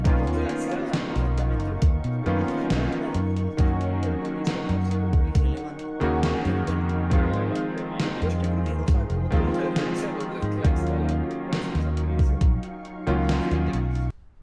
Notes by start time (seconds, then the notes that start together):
Already playing: B1 D#4 A#4 F5 C#6
0.04 D#3 A#3 B3 C#4 F4, kick, closed hi-hat
0.27 D#2, closed hi-hat
0.49 closed hi-hat
0.71 closed hi-hat
0.93 snare, closed hi-hat
1.16 B1, closed hi-hat
1.38 closed hi-hat
1.60 F#1, closed hi-hat
1.82 D#2, kick, closed hi-hat
2.04 B2, closed hi-hat
2.26 F#2 D#3 A#3 B3 C#4 F4, closed hi-hat
2.48 muted fingered electric bass stroke, closed hi-hat
2.70 B1, snare, closed hi-hat
2.92 closed hi-hat
3.14 F#2 F#5, closed hi-hat
3.36 closed hi-hat
3.57 F#2 D#3 F#3 A#3 C#4 F#4, kick, closed hi-hat
3.81 closed hi-hat
4.03 closed hi-hat
4.25 closed hi-hat
4.47 snare, closed hi-hat
4.69 F#2, closed hi-hat
4.91 closed hi-hat
5.13 D#2, kick, closed hi-hat
5.35 C#2, kick, closed hi-hat
5.57 closed hi-hat
5.79 closed hi-hat
6.00 D#2 C#3 D#3 A#3 C#4 F#4, closed hi-hat
6.23 snare, closed hi-hat
6.45 F#2, closed hi-hat
6.67 F2, closed hi-hat
6.89 closed hi-hat
7.10 D#3 F3 G#3 C4 F4 G#4 F5 C6, kick, closed hi-hat
7.34 G#2, closed hi-hat
7.56 closed hi-hat
7.78 closed hi-hat
8.00 snare, closed hi-hat
8.22 F2, closed hi-hat
8.44 closed hi-hat
8.66 D#2, closed hi-hat
8.88 G#2 D#5, kick, closed hi-hat
9.10 F1, closed hi-hat
9.30 D#2 D#3 F3 G#3 C4 F4, kick, closed hi-hat
9.54 closed hi-hat
9.76 snare, closed hi-hat
9.98 closed hi-hat
10.20 closed hi-hat
10.42 G#2, closed hi-hat
10.63 D#2 D#3 F#3 A#3 C#4 D#4 F4 F5 C#6, kick, closed hi-hat
10.87 closed hi-hat
11.09 closed hi-hat
11.31 closed hi-hat
11.53 snare, closed hi-hat
11.75 D#2, closed hi-hat
11.97 closed hi-hat
12.19 C#2, kick, closed hi-hat
12.41 A#1, kick, closed hi-hat
12.63 closed hi-hat
12.85 closed hi-hat
13.07 C#2 D#3 F#3 A#3 C#4 F4, closed hi-hat
13.29 snare, closed hi-hat
13.51 D#2, closed hi-hat
13.73 B1 A#4, closed hi-hat
13.95 closed hi-hat